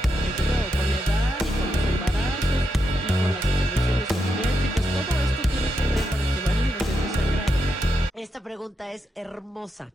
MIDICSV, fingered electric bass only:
0, 0, Header, 1, 2, 480
1, 0, Start_track
1, 0, Tempo, 676437
1, 32, Time_signature, 4, 2, 24, 8
1, 5749, End_track
2, 0, Start_track
2, 0, Title_t, "Fingered electric bass"
2, 0, Program_c, 0, 33
2, 31, Note_on_c, 0, 25, 89
2, 180, Note_off_c, 0, 25, 0
2, 271, Note_on_c, 0, 25, 82
2, 420, Note_off_c, 0, 25, 0
2, 517, Note_on_c, 0, 37, 78
2, 664, Note_off_c, 0, 37, 0
2, 754, Note_on_c, 0, 32, 83
2, 902, Note_off_c, 0, 32, 0
2, 993, Note_on_c, 0, 25, 91
2, 1142, Note_off_c, 0, 25, 0
2, 1229, Note_on_c, 0, 25, 81
2, 1379, Note_off_c, 0, 25, 0
2, 1471, Note_on_c, 0, 30, 85
2, 1620, Note_off_c, 0, 30, 0
2, 1714, Note_on_c, 0, 29, 87
2, 1863, Note_off_c, 0, 29, 0
2, 1950, Note_on_c, 0, 30, 85
2, 2099, Note_off_c, 0, 30, 0
2, 2192, Note_on_c, 0, 42, 77
2, 2341, Note_off_c, 0, 42, 0
2, 2436, Note_on_c, 0, 30, 83
2, 2583, Note_off_c, 0, 30, 0
2, 2667, Note_on_c, 0, 35, 84
2, 2817, Note_off_c, 0, 35, 0
2, 2909, Note_on_c, 0, 42, 90
2, 3059, Note_off_c, 0, 42, 0
2, 3146, Note_on_c, 0, 30, 80
2, 3297, Note_off_c, 0, 30, 0
2, 3385, Note_on_c, 0, 42, 87
2, 3536, Note_off_c, 0, 42, 0
2, 3619, Note_on_c, 0, 36, 85
2, 3772, Note_off_c, 0, 36, 0
2, 3863, Note_on_c, 0, 25, 84
2, 4014, Note_off_c, 0, 25, 0
2, 4096, Note_on_c, 0, 25, 79
2, 4250, Note_off_c, 0, 25, 0
2, 4338, Note_on_c, 0, 37, 82
2, 4491, Note_off_c, 0, 37, 0
2, 4581, Note_on_c, 0, 32, 88
2, 4732, Note_off_c, 0, 32, 0
2, 4825, Note_on_c, 0, 25, 87
2, 4975, Note_off_c, 0, 25, 0
2, 5072, Note_on_c, 0, 25, 82
2, 5220, Note_off_c, 0, 25, 0
2, 5306, Note_on_c, 0, 30, 82
2, 5455, Note_off_c, 0, 30, 0
2, 5552, Note_on_c, 0, 28, 87
2, 5700, Note_off_c, 0, 28, 0
2, 5749, End_track
0, 0, End_of_file